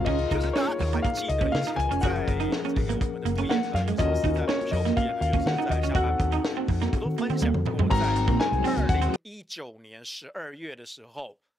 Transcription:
0.05 fingered electric bass C#2, clean electric guitar C#4, tine electric piano D#4 E4 G#4 A#4, grand piano D#5, kick, crash, muted conga, low conga
0.11 tine electric piano F4
0.18 closed hi-hat
0.31 fingered electric bass C#2, clean electric guitar D#4, kick, closed hi-hat
0.43 muted clean electric guitar stroke, closed hi-hat
0.53 clean electric guitar C#4, grand piano C#5, snare
0.68 high conga
0.79 fingered electric bass D#2, muted clean electric guitar stroke, open hi-hat, muted conga, low conga
0.93 clean electric guitar A#3, closed hi-hat, high conga
1.02 clean electric guitar A#3, grand piano F5, kick, closed hi-hat, muted conga
1.17 muted clean electric guitar stroke, closed hi-hat
1.29 fingered electric bass C#2, grand piano D#5, closed hi-hat
1.41 clean electric guitar C#4, kick, closed hi-hat, high conga
1.52 fingered electric bass C#3, grand piano F5, snare, muted conga, high conga
1.67 clean electric guitar D#4, snare
1.76 fingered electric bass C#2, grand piano G#5, muted clean electric guitar stroke, closed hi-hat, low conga
1.91 fingered electric bass F1, clean electric guitar C#4, closed hi-hat
2.01 fingered electric bass F#1, tine electric piano F3 C#4 G#4 A#4, clean electric guitar F#4, grand piano F#5, kick, closed hi-hat, muted conga, low conga
2.15 closed hi-hat
2.27 fingered electric bass F#1, muted clean electric guitar stroke, kick, closed hi-hat
2.40 clean electric guitar D#4, closed hi-hat
2.52 snare
2.64 clean electric guitar C#4, closed hi-hat, high conga
2.76 fingered electric bass G#1, muted clean electric guitar stroke, kick, open hi-hat, muted conga, low conga
2.89 clean electric guitar A#3, closed hi-hat, high conga
3.01 muted clean electric guitar stroke, kick, closed hi-hat
3.25 fingered electric bass F#1, clean electric guitar A#3, closed hi-hat, muted conga
3.38 clean electric guitar C#4, closed hi-hat, high conga
3.49 clean electric guitar A#3, grand piano F#5, snare, muted conga, high conga
3.63 snare, closed hi-hat
3.74 fingered electric bass F#2, grand piano F5, muted clean electric guitar stroke, snare, closed hi-hat, muted conga, low conga
3.87 clean electric guitar G#3, closed hi-hat
3.97 fingered electric bass D#2, tine electric piano C#4 F4 F#4 A#4, clean electric guitar C#4, grand piano D#5, kick, closed hi-hat, muted conga, low conga
4.23 fingered electric bass D#2, clean electric guitar D#4, kick, closed hi-hat
4.36 muted clean electric guitar stroke, closed hi-hat
4.48 clean electric guitar C#4, grand piano C#5, snare, muted conga
4.61 closed hi-hat, high conga
4.71 fingered electric bass F2, grand piano D#5, muted clean electric guitar stroke, open hi-hat, muted conga, low conga
4.85 clean electric guitar A#3, snare, closed hi-hat, high conga
4.97 clean electric guitar A#3, grand piano F5, kick, closed hi-hat
5.09 muted clean electric guitar stroke
5.21 fingered electric bass D#2, grand piano F5, closed hi-hat, muted conga
5.33 clean electric guitar C#4, kick, closed hi-hat, high conga
5.45 fingered electric bass D#3, grand piano F#5, snare, muted conga, high conga
5.58 clean electric guitar D#4
5.69 fingered electric bass D#2, grand piano D#5, muted clean electric guitar stroke, closed hi-hat, low conga
5.82 fingered electric bass D2, clean electric guitar C#4, closed hi-hat
5.93 fingered electric bass D#2, tine electric piano C4 D#4 F#4 A4, clean electric guitar F#4, grand piano F#5, kick, closed hi-hat, low conga
6.20 fingered electric bass D#2, muted clean electric guitar stroke, kick, closed hi-hat, muted conga
6.32 clean electric guitar D#4, closed hi-hat
6.44 snare, muted conga
6.57 clean electric guitar C4, high conga
6.68 fingered electric bass F2, muted clean electric guitar stroke, kick, open hi-hat, muted conga, low conga
6.81 clean electric guitar A#3, snare, closed hi-hat, high conga
6.93 muted clean electric guitar stroke, kick, closed hi-hat
7.05 fingered electric bass D#3
7.18 clean electric guitar A#3, closed hi-hat, muted conga
7.29 fingered electric bass D#3, clean electric guitar C4, closed hi-hat, high conga
7.41 fingered electric bass D#2, clean electric guitar A#3, high tom, high conga
7.54 fingered electric bass F2, mid tom
7.65 muted clean electric guitar stroke, mid tom, low conga
7.79 fingered electric bass F#2, clean electric guitar G#3, floor tom
7.89 fingered electric bass G#1, string machine F#3 G#3 C4, clean electric guitar G#3, tine electric piano C4 D#4 F#4 A#4, grand piano A#5, kick, crash, muted conga, low conga
8.03 closed hi-hat
8.16 muted clean electric guitar stroke, closed hi-hat
8.27 fingered electric bass A#1, clean electric guitar A#3, kick, closed hi-hat
8.40 grand piano G#5, snare, muted conga
8.52 fingered electric bass C2, closed hi-hat, high conga
8.64 clean electric guitar C4, open hi-hat, muted conga
8.77 fingered electric bass C#2, closed hi-hat, high conga
8.89 fingered electric bass D#2, grand piano F#5, kick, closed hi-hat, muted conga
9.02 clean electric guitar C4, closed hi-hat

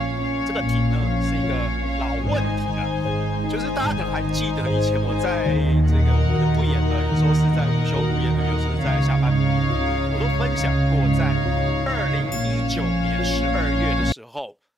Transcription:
Already playing: double bass section A#1, cello section A#2, grand piano A#2 F3 F4 C#5, viola section C#4, violin section C#5 F5
0.19 viola section C#4, grand piano C#4, violin section C#5 F5
0.60 double bass section A#1, grand piano A#2, cello section A#2
1.02 grand piano F3, viola section C#4, violin section C#5 F5
1.42 double bass section A#1, cello section A#2, grand piano F4 C#5
1.82 viola section C#4, grand piano C#4, violin section C#5 F5
2.23 double bass section G#1, grand piano G#2, cello section G#2, viola section D#4, violin section C5 G#5
2.63 grand piano D#3, viola section D#4, violin section C5 G#5
3.04 double bass section G#1, cello section G#2, grand piano G#4 C5
3.44 grand piano D#4, viola section D#4, violin section C5 G#5
3.83 double bass section G#1, grand piano G#2, cello section G#2
4.24 grand piano D#3, viola section D#4, violin section C5 G#5
4.66 double bass section G#1, cello section G#2, grand piano G#4 C5
5.06 viola section D#4, grand piano D#4, violin section C5 G#5
5.46 grand piano D#2, double bass section D#2, cello section D#3
5.87 grand piano A#2, viola section D#4, violin section A#4 F#5
6.29 double bass section D#2, cello section D#3, grand piano F#4 A#4
6.69 viola section D#4, grand piano D#4, violin section A#4 F#5
7.11 grand piano D#2, double bass section D#2, cello section D#3
7.52 grand piano A#2, viola section D#4, violin section A#4 F#5
7.94 double bass section D#2, cello section D#3, grand piano F#4 A#4
8.38 grand piano D#4, viola section D#4, violin section A#4 F#5
8.81 double bass section C#2, grand piano C#2, cello section C#3, viola section D#4, violin section C#5 F5
9.25 grand piano G#2, viola section D#4, violin section C#5 F5
9.70 double bass section C#2, cello section C#3, grand piano F4 C#5
10.12 viola section D#4, grand piano D#4, violin section C#5 F5
10.57 double bass section C#2, grand piano C#2, cello section C#3
11.00 grand piano G#2, viola section D#4, violin section C#5 F5
11.43 double bass section C#2, cello section C#3, grand piano F4 C#5
11.88 viola section D#4, grand piano D#4, violin section C#5 F5
12.31 double bass section A#1, cello section A#2, grand piano A#2, viola section C#4, violin section C#5 F5, triangle
12.76 grand piano F3
13.19 grand piano F4 C#5
13.59 grand piano C#4
14.00 grand piano A#2

